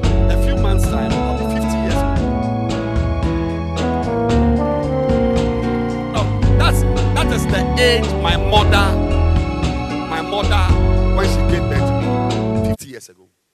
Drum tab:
HH |xxxxxxxx|xxxxxxxx|xxxxxxxx|xxxxxxxx|
SD |r---r--r|--r---r-|r---r--r|--r---r-|
BD |o--oo---|o--oo---|o--oo---|o---o--o|

HH |xxxxxxxx|xxxxxxxx|
SD |r---r--r|--r---r-|
BD |o--oo---|o--oo---|